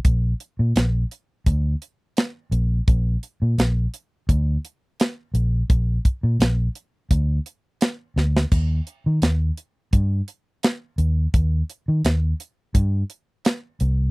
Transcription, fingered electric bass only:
X:1
M:4/4
L:1/16
Q:"Swing 16ths" 1/4=85
K:Bb
V:1 name="Fingered electric bass" clef=bass
B,,,2 z B,, B,,,2 z2 D,,2 z4 B,,,2 | B,,,2 z B,, B,,,2 z2 D,,2 z4 B,,,2 | B,,,2 z B,, B,,,2 z2 D,,2 z4 D,,2 | E,,2 z E, E,,2 z2 G,,2 z4 E,,2 |
E,,2 z E, E,,2 z2 G,,2 z4 C,,2 |]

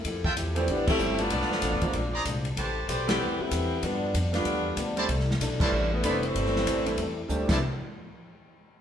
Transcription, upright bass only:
X:1
M:4/4
L:1/8
Q:"Swing" 1/4=191
K:C
V:1 name="Upright bass" clef=bass
F,,2 E,,2 A,,,2 G,,,2 | B,,, z (3A,,, F,,, D,,, _B,,,2 C,,2 | A,,,2 B,,,2 D,, z E,,2 | G,,2 F,,2 E,,2 D,,2 |
C,,2 B,,,2 A,,,2 F,,,2 | G,,,2 A,,,2 E,,2 D,, C,, | z8 |]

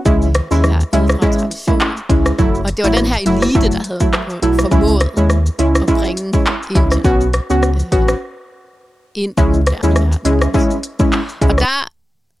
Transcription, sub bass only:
X:1
M:4/4
L:1/16
Q:"Swing 16ths" 1/4=103
K:C#m
V:1 name="Sub bass" clef=bass
C,,3 D,,3 C,,2 z6 C,,2 | F,,,3 A,,,3 F,,,2 F,,,2 z4 B,,,2 | C,,3 D,,3 C,,2 z6 C,,2 | B,,,3 C,,3 A,,,2 z8 |
C,,3 D,,3 C,,2 z6 C,,2 |]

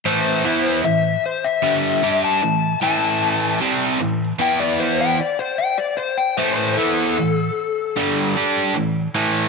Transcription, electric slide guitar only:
X:1
M:4/4
L:1/16
Q:1/4=76
K:Edor
V:1 name="Electric slide guitar"
=c4 e2 c e4 a3 a2- | a2 z4 g d =c g d c g d c g | =c c A8 z6 |]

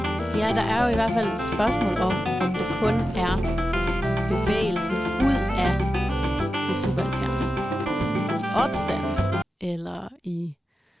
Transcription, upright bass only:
X:1
M:4/4
L:1/8
Q:1/4=204
K:C
V:1 name="Upright bass" clef=bass
E,,3 A,,,2 ^C,, D,,2- | D,,3 A,,,3 ^F,,,2- | ^F,,,3 =F,,,2 F,,, E,,,2- | E,,,3 B,,,3 D,,2- |
D,,3 G,,,3 C,,2- | C,,3 G,,3 C,,2- | C,,3 G,,2 G,, A,,2- | [K:Am] A,,3 E,,3 G,,2 |]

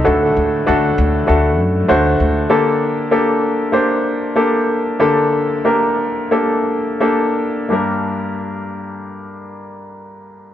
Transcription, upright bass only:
X:1
M:4/4
L:1/8
Q:1/4=93
K:Gm
V:1 name="Upright bass" clef=bass
D,, D,, D,, D,, D,, ^F,, D,, D,, | z8 | z8 | z8 |]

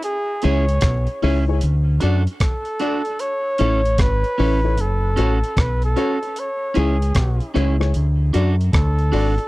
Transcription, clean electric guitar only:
X:1
M:4/4
L:1/8
Q:"Swing 16ths" 1/4=76
K:C#phr
V:1 name="Clean electric guitar"
z [CEG] z [CEG] z [DFA] z [DFA] | z [CEA] z [CEA] z [CFA] z [CFA] | z [CEG] z [CEG] z [DFA] z [DFA] |]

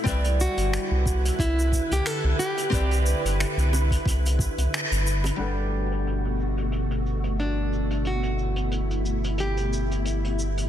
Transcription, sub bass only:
X:1
M:4/4
L:1/16
Q:"Swing 16ths" 1/4=90
K:G
V:1 name="Sub bass" clef=bass
C,,2 z G,,, z C,,2 z C,,2 z C,, z C,, z2 | C,,2 z G,,, z C,,2 z C,,2 z C,, z G,,,2 z | G,,,16- | G,,,16 |]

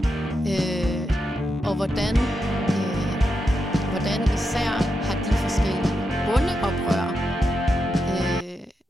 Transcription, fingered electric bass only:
X:1
M:4/4
L:1/8
Q:1/4=114
K:Gm
V:1 name="Fingered electric bass" clef=bass
E,, E,, E,,2 D,, D,, D,, ^F,,, | G,,, G,,, G,, G,,, G,,, G,,, G,,, D,, | G,,, G,,, G,,, G,,, G,,, D,, G,,, F,,, | F,,, F,,, F,, F,,, F,,, F,,, F,,, C,, |]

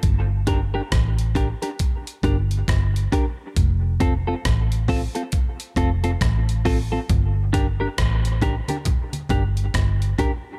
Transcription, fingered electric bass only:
X:1
M:4/4
L:1/16
Q:"Swing 16ths" 1/4=68
K:Gm
V:1 name="Fingered electric bass" clef=bass
G,,,4 A,,,3 z3 G,,,2 G,,,2 z2 | F,,,4 A,,,3 z3 F,,,2 A,,,4 | G,,,4 A,,,3 z3 G,,,2 G,,,2 z2 |]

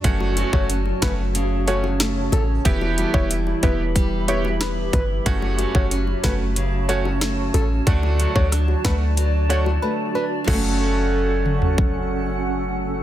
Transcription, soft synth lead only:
X:1
M:4/4
L:1/16
Q:1/4=92
K:F#phr
V:1 name="Soft synth lead"
z3 c z2 B z3 c z3 A z | z3 c z2 B z3 c z B z B z | z3 c z2 B z3 c z3 A z | z3 c z2 B z3 c z B z B z |
A12 z4 |]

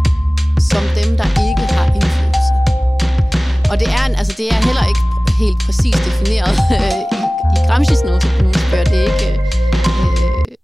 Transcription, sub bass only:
X:1
M:4/4
L:1/16
Q:"Swing 16ths" 1/4=92
K:Cm
V:1 name="Sub bass" clef=bass
D,,6- D,, G,,,3 D,,4 C,,2- | C,,6- C,, G,,,3 z B,,,4- B,,,- | B,,,6- B,,, G,,,3 z3 E,,3 | C,,6- C,, G,,,3 B,,,4- B,,, D,, |]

